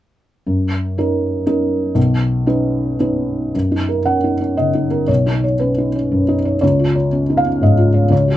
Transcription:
0.46 0.97 F#2 soft
0.98 1.43 C#4 soft
0.98 1.44 D#4 soft
0.98 1.43 A#4 soft
1.46 1.92 C#4 soft
1.46 1.92 D#4 soft
1.46 1.92 A#4 soft
1.95 2.44 B1 soft
2.47 2.95 C#4 soft
2.47 2.95 D#4 soft
2.47 2.96 B4 soft
2.99 3.50 C#4 soft
2.99 3.50 D#4 soft
2.99 3.50 B4 soft
3.55 5.05 F#2 soft
3.72 3.99 D#4 soft
3.89 4.16 A#4 soft
4.06 4.33 C#4 soft
4.06 4.54 F#5 soft
4.24 4.41 D#4 soft
4.41 4.68 C#4 soft
4.57 4.85 C#3 soft
4.57 5.05 D#5 soft
4.75 5.02 D#4 soft
4.91 5.08 A#4 soft
5.08 6.58 B1 soft
5.08 5.42 C#5 soft
5.26 5.54 D#4 soft
5.44 5.71 C#5 soft
5.59 5.88 C#4 soft
5.59 6.33 B4 soft
5.78 5.95 D#4 soft
5.95 6.22 C#4 soft
6.11 6.39 F#2 soft
6.28 6.55 D#4 soft
6.45 6.60 C#5 soft
6.61 8.08 C#2 soft
6.61 6.94 C#5 soft
6.79 7.06 F4 soft
6.95 7.22 C#5 soft
7.12 7.39 C#4 soft
7.30 7.46 D#4 soft
7.37 7.60 F5 soft
7.46 7.72 C#4 soft
7.61 7.88 G#2 soft
7.61 8.09 D#5 soft
7.78 8.05 F4 soft
7.94 8.10 C#5 soft
8.10 8.37 C#2 soft
8.10 8.37 C#5 soft
8.28 8.37 F#4 soft

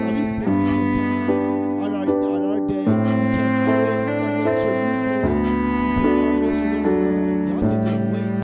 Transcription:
0.00 0.50 A2 soft
0.00 0.47 A3 medium
0.00 0.50 C4 soft
0.00 0.50 E4 soft
0.00 0.50 A4 soft
0.46 1.25 G2 soft
0.46 2.07 B3 medium
1.28 2.04 D4 soft
1.28 2.04 G4 soft
1.28 2.04 B4 soft
2.07 2.83 D4 soft
2.07 2.84 G4 soft
2.07 2.84 B4 soft
2.87 3.65 A2 medium
2.87 4.09 C4 medium
3.67 4.42 C4 soft
3.67 4.43 E4 soft
3.67 4.42 A4 soft
4.07 4.48 D4 medium
4.45 5.21 C4 soft
4.45 5.28 C4 medium
4.45 5.21 E4 soft
4.45 5.21 A4 soft
5.23 6.01 D2 soft
5.23 6.44 B3 medium
6.04 6.80 D4 soft
6.04 6.81 F#4 soft
6.04 6.81 A4 soft
6.44 6.87 A3 medium
6.84 7.64 F#3 medium
6.84 7.61 D4 soft
6.84 7.61 F#4 soft
6.84 7.61 A4 soft
7.62 8.41 A2 medium
7.62 8.43 G3 medium

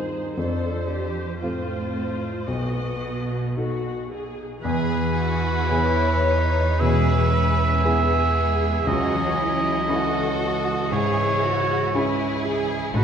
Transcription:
0.00 0.39 D#2 soft
0.00 0.37 G2 soft
0.00 0.42 D#3 soft
0.00 0.33 C4 soft
0.00 0.11 D#4 soft
0.00 0.34 D#4 soft
0.00 0.38 D#4 medium
0.00 0.37 G#4 soft
0.00 0.34 A#4 soft
0.00 0.41 A#4 soft
0.00 0.35 C5 soft
0.00 1.15 C5 soft
0.00 0.41 D#5 soft
0.12 0.42 D#4 soft
0.36 1.38 F2 soft
0.36 1.42 F2 soft
0.36 2.53 F2 soft
0.36 1.24 D4 medium
0.36 0.88 A4 soft
0.36 1.39 C5 soft
0.64 2.21 F4 soft
0.89 1.41 G4 soft
0.89 1.94 A4 soft
1.16 1.67 C5 soft
1.41 2.48 A2 soft
1.41 2.17 C4 soft
1.41 2.44 C4 soft
1.41 2.45 F4 soft
1.41 2.44 F4 soft
1.41 2.45 A4 soft
1.41 2.46 C5 soft
1.41 2.52 F5 soft
1.68 2.52 C5 soft
1.95 3.03 A4 soft
2.22 2.53 F4 soft
2.46 3.53 B1 soft
2.46 4.43 B2 soft
2.46 4.68 B2 soft
2.46 3.52 B3 soft
2.46 3.45 F#4 soft
2.46 3.45 D#5 soft
2.76 4.36 F#4 soft
3.04 4.09 A4 soft
3.30 3.82 D#5 soft
3.56 4.60 D#4 soft
3.56 4.07 F#4 soft
3.56 4.60 F#4 soft
3.56 4.61 A4 soft
3.56 4.68 F#5 soft
3.83 4.68 D#5 soft
4.10 4.64 G#4 soft
4.10 4.68 A4 soft
4.37 4.68 F#4 soft
4.63 8.82 E2 medium
4.63 5.67 E2 soft
4.63 6.76 E3 medium
4.63 6.79 E3 medium
4.63 5.13 G#4 soft
4.63 5.67 G#4 medium
4.63 6.82 B4 medium
4.89 7.05 B3 soft
5.17 5.70 F#4 medium
5.43 9.33 G#5 soft
5.70 6.77 E3 soft
5.70 6.76 B3 soft
5.70 6.25 E4 medium
5.70 6.77 G#4 soft
5.70 7.82 B4 soft
5.70 6.80 C#5 medium
6.26 6.79 D#4 medium
6.79 7.81 B2 soft
6.79 8.91 E3 soft
6.79 7.31 G#3 medium
6.79 7.84 C#4 soft
6.79 7.28 G#4 medium
6.79 7.83 B4 medium
6.79 8.89 E5 medium
7.07 8.91 B3 soft
7.32 8.84 G#3 medium
7.32 7.82 B4 medium
7.83 8.86 B3 medium
7.83 8.83 B3 soft
7.83 8.83 E4 soft
7.83 8.85 G#4 soft
7.83 8.86 G#4 medium
7.83 8.83 G#4 soft
7.83 8.91 B4 soft
8.61 12.51 C#4 soft
8.86 12.90 C#2 medium
8.86 9.86 C#2 soft
8.86 10.90 C#3 medium
8.86 9.87 F#3 medium
8.86 9.89 C#4 medium
8.86 9.38 F#4 medium
8.86 9.86 G#4 medium
8.86 10.91 D#5 medium
9.12 12.98 E3 soft
9.38 9.89 E4 medium
9.88 10.38 E3 medium
9.88 10.87 C#4 soft
9.88 10.87 E4 soft
9.88 10.91 F#4 medium
9.88 10.90 F#4 medium
9.88 10.91 A4 medium
9.88 11.92 C#5 soft
10.40 12.94 E3 medium
10.91 11.91 G#2 soft
10.91 12.98 C#3 soft
10.91 11.93 E4 soft
10.91 11.42 G#4 medium
10.91 11.43 G#4 medium
10.91 12.41 C#5 medium
11.18 12.98 G#3 soft
11.43 11.94 F#4 medium
11.68 12.43 G#4 soft
11.94 12.91 C#4 soft
11.94 12.44 E4 soft
11.94 12.92 E4 medium
11.94 12.91 E4 soft
11.94 12.92 G#4 medium
11.94 12.91 G#4 soft
11.94 13.04 C#5 soft
12.44 12.98 G#4 soft
12.44 12.94 G#4 medium
12.94 13.04 A1 medium
12.94 13.04 A2 medium
12.94 13.04 F#3 medium
12.94 13.04 D#4 medium
12.94 13.04 F#4 medium
12.94 13.04 A4 medium
12.94 13.04 B4 medium

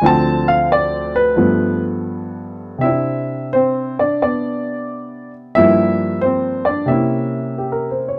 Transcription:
0.02 1.36 D2 medium
0.02 1.36 D3 medium
0.02 1.35 F3 medium
0.02 1.37 C4 medium
0.06 0.47 A5 loud
0.48 0.69 F5 medium
0.72 1.14 D5 medium
1.16 1.82 B4 medium
1.36 2.82 G2 medium
1.36 2.82 F3 medium
1.36 2.83 A3 soft
1.36 2.83 B3 medium
2.78 5.54 C3 soft
2.78 3.53 C4 soft
2.78 3.48 E5 medium
2.83 4.00 D4 soft
2.83 2.88 E4 medium
2.89 5.56 E4 soft
3.53 3.96 C4 medium
3.53 3.95 C5 medium
3.99 4.21 D4 medium
3.99 4.20 D5 medium
4.22 5.56 B3 soft
4.22 5.31 D4 medium
4.22 5.30 D5 medium
5.55 6.90 G2 medium
5.55 6.91 F3 medium
5.55 6.90 G3 soft
5.55 6.86 A#3 soft
5.55 6.19 E4 medium
5.55 6.18 E5 loud
6.21 6.65 C4 medium
6.21 6.68 C5 medium
6.65 6.89 D4 medium
6.65 6.87 D5 medium
6.86 8.18 C3 medium
6.86 8.18 A#3 soft
6.86 8.18 C#4 soft
6.86 7.96 E5 medium
6.91 8.18 E4 medium
7.58 7.89 G4 soft
7.72 8.01 A#4 soft
7.91 8.11 C5 soft
8.08 8.18 C#5 soft

